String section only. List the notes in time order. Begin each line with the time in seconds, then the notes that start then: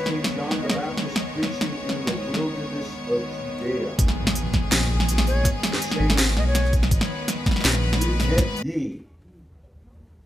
Already playing: D#3 G#3 B3 C#5
3.99 D#3 G#3 B3 G#4
6.91 B4